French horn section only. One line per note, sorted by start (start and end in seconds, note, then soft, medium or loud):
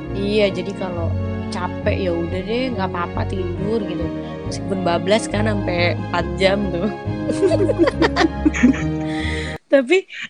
0.09 0.72 C#4 medium
0.73 0.95 G#3 medium
0.95 1.61 A3 medium
1.61 1.82 C#4 medium
1.83 2.26 C#4 medium
2.27 2.37 C4 medium
2.48 2.59 C#4 medium
2.60 2.70 D#4 medium
2.70 3.36 F#4 medium
3.37 3.58 F4 medium
3.56 4.22 D#4 medium
4.23 4.33 A#3 medium
4.46 5.10 C#4 medium
5.11 5.32 D#4 medium
5.33 5.76 D#4 medium
5.76 5.97 A#3 medium
5.98 6.09 C4 medium
6.09 6.20 C#4 medium
6.20 6.83 F4 medium
6.84 6.94 F4 medium
7.06 7.70 D#4 medium
7.70 7.92 C4 medium
7.92 8.56 C#4 medium
8.57 8.77 D#4 medium
8.78 9.21 D#4 medium
9.23 9.32 A#3 medium
9.45 9.50 C4 medium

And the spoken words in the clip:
iya jadi kalau capek ya udah deh nggak apa-apa tidur gitu. Meskipun bablas kan sampai 4 jam tuh. Tapi